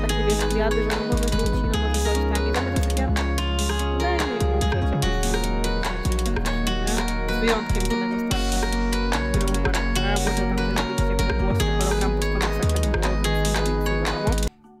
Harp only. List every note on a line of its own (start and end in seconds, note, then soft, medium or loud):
0.00 0.14 G#3 medium
0.00 0.50 B3 medium
0.00 0.91 D#5 loud
0.09 1.11 D#3 medium
0.30 1.17 G#3 medium
0.50 1.53 B3 medium
0.91 2.70 D#5 loud
1.12 1.79 D#3 medium
1.32 1.79 G#3 medium
1.53 4.64 B3 medium
1.73 2.75 F3 medium
1.94 2.96 G#3 medium
2.15 3.17 C#4 medium
2.56 4.20 F5 loud
2.76 3.37 F3 medium
2.97 3.57 G#3 medium
3.17 3.78 C#4 medium
3.38 4.39 F3 medium
3.58 4.60 G#3 medium
3.79 4.81 C#4 medium
4.20 5.08 F5 loud
4.41 5.07 F3 medium
4.61 5.07 G#3 medium
4.82 7.72 C#4 medium
5.02 6.04 F#3 medium
5.23 6.25 A#3 medium
5.43 6.46 D#4 medium
5.84 7.45 F#5 loud
6.05 6.65 F#3 medium
6.26 6.87 A#3 medium
6.46 7.07 D#4 medium
6.66 7.68 F#3 medium
6.87 7.89 A#3 medium
7.08 8.10 D#4 medium
7.49 9.10 F#5 medium
7.69 8.36 F#3 medium
7.90 8.72 A#3 medium
8.11 10.81 D#4 medium
8.31 9.33 C#3 loud
8.52 9.39 F#3 medium
8.72 9.74 A#3 medium
9.13 10.77 C#5 loud
9.34 9.94 C#3 medium
9.54 10.00 F#3 loud
9.75 10.36 A#3 medium
9.95 10.97 C#3 loud
10.16 11.03 F#3 medium
10.36 11.39 A#3 loud
10.77 12.69 C#5 medium
10.98 11.65 C#3 medium
11.19 11.65 F#3 loud
11.39 12.07 A#3 medium
11.60 12.61 D#3 loud
11.80 12.68 G#3 medium
12.01 13.03 B3 medium
12.42 14.06 D#5 loud
12.63 13.23 D#3 medium
12.83 13.29 G#3 medium
13.04 13.65 B3 medium
13.24 14.26 D#3 medium
13.45 14.32 G#3 medium
13.65 14.48 B3 medium
14.06 14.48 D#5 loud
14.27 14.48 D#3 medium